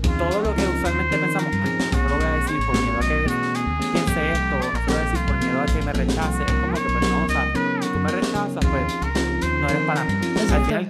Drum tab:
RD |x-xxx-x-x-xxx-x-|x-xxx-x-x-x-x-x-|x-xxx-x-x-xxx-x-|x-xxx-x-x-x-x-x-|
HH |--p---p---p---p-|--p---p---p---p-|--p---p---p---p-|--p---p---p---p-|
SD |----o--------o-o|----o-o--o--oo--|----o--------o--|----o-o------o--|
BD |o-------------o-|--------------o-|-------o--o-----|o---------------|

RD |x-xxx-x-x-xxx-x-|
HH |--p---p---p---p-|
SD |----o-------oo-o|
BD |o-------------o-|